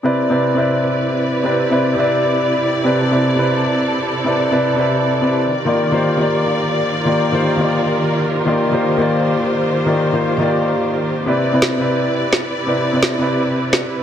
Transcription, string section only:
0.04 C3 E4 G4 B4 D5
2.85 A4
5.48 D#3 F4 G4 A#4 D5
8.29 C5
11.27 C3 E4 B4 D5

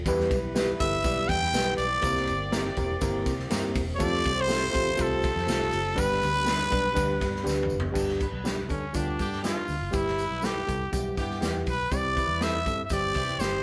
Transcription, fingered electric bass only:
0.06 E2
0.31 B1
0.80 G1
1.05 B1
1.29 E2
1.53 B1
1.78 B1
2.02 C2
2.28 G1
2.77 E1
3.02 G1
3.26 C3
3.51 G2
3.75 E1
4.00 F2
4.25 C2
4.75 A1
4.99 C2
5.36 F2
5.48 C2
5.73 F#1
5.98 G1
6.22 D2
6.72 B1
6.97 D2
7.21 G2
7.46 D2
7.70 F#1
7.95 G1
8.32 B1
8.70 D2
8.94 D2
9.19 G2
9.69 D2
9.81 F#1
9.94 G1
10.31 B1
10.68 C2
10.93 B1
11.17 G2
11.42 E2
11.67 B1
11.92 C2
12.27 E2
12.66 G2
12.90 G1
13.15 C3
13.38 G1

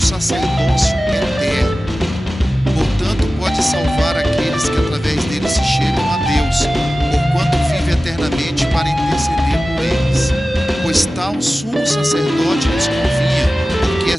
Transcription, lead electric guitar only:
0.33 G5
0.58 E5
0.70 G5
0.85 E5
0.98 D#5
1.13 D5
1.24 C5
1.38 D5
1.51 A4
3.48 G5
3.73 D5
3.88 G5
3.99 D5
4.12 D5
4.25 D5
4.39 C5
4.53 D5
4.65 A4
5.45 E5
5.59 G5
5.99 A5
6.26 G5
6.37 F5
6.65 F5
8.62 E5
8.74 G#5
9.13 G#5
9.40 G#5
9.54 E5
9.79 C5
11.76 D5
11.91 G#4
12.16 G#4
12.30 E4
12.56 C4
12.70 D5
13.47 C5
13.74 A4
13.86 G4
14.11 G4

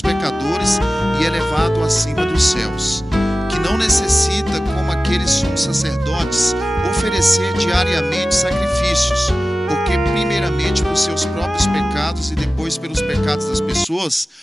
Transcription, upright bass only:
0.03 D#2
0.61 A#1
0.80 A#1
0.99 A#1
1.58 A1
2.15 E2
2.35 D2
2.55 A1
3.12 G1
3.69 D2
3.88 D2
4.09 D2
4.66 C#2
5.24 G#1
5.43 F#2
5.63 C#2
6.20 B1
6.77 F#2
6.97 F#2
7.17 F#2
7.74 E2
8.32 B1
8.51 B1
8.70 B1
9.29 F#2
9.86 C#2
10.06 C#2
10.26 C#2
10.82 F2
11.41 F2
11.59 G2
11.79 D2
12.37 C2
12.94 G2
13.14 G2
13.53 G2

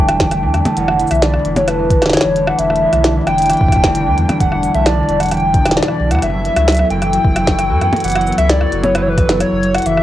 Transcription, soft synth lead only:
Already playing: G5
0.77 F#5
1.11 E5
1.22 D5
1.56 C#5
1.68 B4
2.13 C#5
2.47 F#5
2.59 E5
3.27 G5
4.40 F#5
4.75 E5
4.86 D5
5.20 F#5
5.31 G5
5.77 D5
6.11 F#5
6.22 E5
6.90 G5
8.04 F#5
8.38 E5
8.50 D5
8.84 C#5
8.95 B4
9.02 C#5
9.09 B4
9.40 C#5
9.75 F#5
9.86 E5

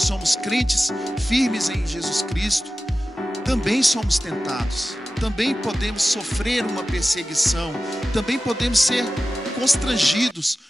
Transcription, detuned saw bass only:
0.03 E1
0.89 D2
1.17 E2
1.74 D2
2.21 G1
3.06 E1
3.46 E2
3.74 E1
4.31 B1
4.49 E1
4.60 E1
5.45 D2
5.74 E2
6.31 D2
6.78 G1
7.63 E1
8.03 E1
8.49 E1
9.07 E1
9.17 E1
10.03 D2

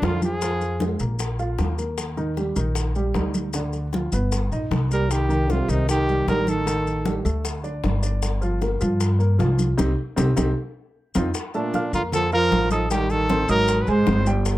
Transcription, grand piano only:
0.03 F3 F4
0.42 F3 F4
0.81 G#3 G#4
1.00 A#3 A#4
1.39 F4 F5
1.78 A#3 A#4
2.17 D#3 D#4
2.37 G3 G4
2.56 D#3 D#4
2.96 G3 G4
3.15 G3 D#4
3.55 D3 D4
3.94 F3 F4
4.13 B3 B4
4.52 D#4 D#5
4.91 A#3 A#4
5.29 D#3 D#4
5.50 G3 G4
5.69 D#3 D#4
6.08 G3 G4
6.28 D#3 D#4
6.66 D#3 D#4
7.05 G3 G4
7.24 A3 A4
7.64 D4 D5
8.02 D4 D5
8.41 F3 F4
8.61 A#3 A#4
8.81 F3 F4
9.19 A#3 A#4
9.38 F3 F4
9.78 C4 D#4 G4
10.16 C4 D#4 G4
10.37 C4 D#4 G4
11.15 C4 D#4 F4
11.55 A3 A4 A5
11.74 F4 F5 F6
11.94 A#3 A#4 A#5
12.32 F4 F5 F6
12.71 D#4 D#5 D#6
12.90 G3 G4 G5
13.30 C4 C5 C6
13.49 D#4 D#5 D#6
13.88 G#3 G#4 G#5
14.08 C4 C5 C6
14.27 G3 G4 G5

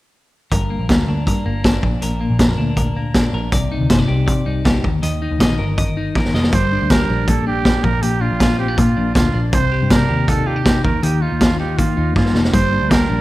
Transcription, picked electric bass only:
0.52 G1
0.79 A#1
0.90 D2
1.08 D2
1.27 G2
1.46 G1
1.83 A#1
2.02 A#1
2.31 A#1
2.39 F2
2.59 D2
3.33 A#1
3.52 C2
3.81 D2
3.90 G1
4.09 C2
4.28 C3
4.47 C2
4.84 D#2
5.03 D#2
5.31 D#2
5.41 A#1
5.60 G1
6.34 F1
6.53 G1
6.82 D2
7.10 A#1
7.84 A#1
8.03 A#1
8.31 A#1
8.78 A#2
8.97 A#1
9.16 D2
9.34 A#1
9.53 C2
9.82 G2
10.10 D#2
10.85 D#2
11.03 D#2
11.32 D#2
11.79 D#3
11.97 D#2
12.16 G2
12.34 F1
12.54 G1
12.82 D2
13.10 A#1

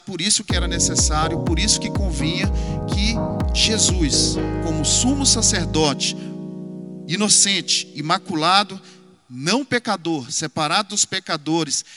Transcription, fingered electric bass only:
0.50 B1
0.74 F#1
0.88 B2
1.12 F#1
1.36 B2
1.47 muted fingered electric bass stroke
1.60 F#2
1.85 muted fingered electric bass stroke
1.95 B1
2.44 G#1
2.68 F#1
2.81 G#2
3.05 F#1
3.30 G#2
3.64 F#2
4.02 G#1
4.37 G#1

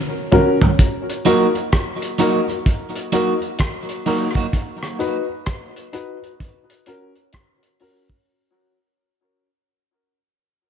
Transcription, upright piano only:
0.32 C#4 F#4 A#4
1.26 D#4 F#4 A#4
2.19 D#4 F#4 A#4
2.49 F#4 A#4
3.13 D#4 F#4 A#4
4.06 D#4 F#4 A#4
4.35 F#4 A#4
4.99 D#4 F#4 B4
5.93 D#4 F#4 B4
6.23 F#4 B4
6.87 C#4 F#4 A#4
7.80 C#4 F#4 A#4

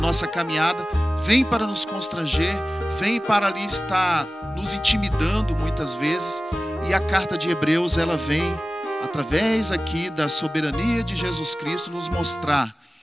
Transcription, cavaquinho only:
0.00 G#4 C5 D#5 G#5
0.26 C5 D#5 G#5
0.47 G#4 C5 D#5 G#5
0.94 G#4 C5 D#5 G#5
1.40 G#4 C5 D#5 G#5
1.87 G#4 C5 D#5 G#5
2.33 G4 A#4 D#5 G5
2.80 G4 A#4 D#5 G5
3.24 G4 A#4 D#5 G5
3.72 G4 A#4 D#5 G5
4.17 G4 A#4 D#5 G5
4.65 G4 A#4 D#5 G5
5.12 D#4 G#4 C5 D#5
5.58 D#4 G#4 C5 D#5
6.05 D#4 G#4 C5 D#5
6.52 D#4 G#4 C5 D#5
6.99 D#4 G#4 C5 D#5
7.46 D#4 G#4 C5 D#5
7.92 D#4 G#4 C5 D#5
8.38 D#4 G#4 C5 D#5
8.83 D#4 G#4 C5 D#5
9.31 G4 A#4 D#5 G5
9.78 G4 A#4 D#5 G5
10.24 G4 A#4 D#5 G5
10.72 F4 A#4 C#5 F5
11.19 F4 A#4 C#5 F5
11.66 F4 A#4 C#5 F5
12.12 F4 A#4 C#5 F5

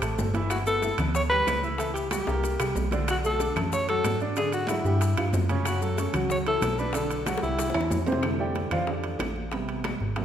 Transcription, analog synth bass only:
0.02 A1
0.18 G1
0.98 D2
1.47 C#2
2.28 C2
2.60 C2
2.76 B1
3.57 F#2
4.04 G#2
4.85 G2
5.18 G2
5.33 F#2
6.14 C#2
6.61 B1
7.43 C2
7.75 E2
7.91 F2
8.71 F2
9.20 A1
10.01 G#1

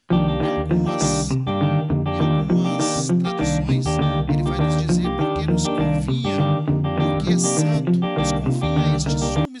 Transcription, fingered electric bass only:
0.11 C2
0.57 D#2
1.01 C2
1.46 G2
1.90 F2
2.36 C2
2.51 C3
2.96 C3
3.26 muted fingered electric bass stroke
3.40 C2
3.85 D#2
4.15 C2
4.60 D#2
4.89 C2
5.35 D#2
5.79 C2
6.24 G2
6.68 F2
7.13 C2
7.28 C3
7.73 C3
8.03 muted fingered electric bass stroke
8.18 C2
8.63 D#2
8.93 C2
9.37 D#2

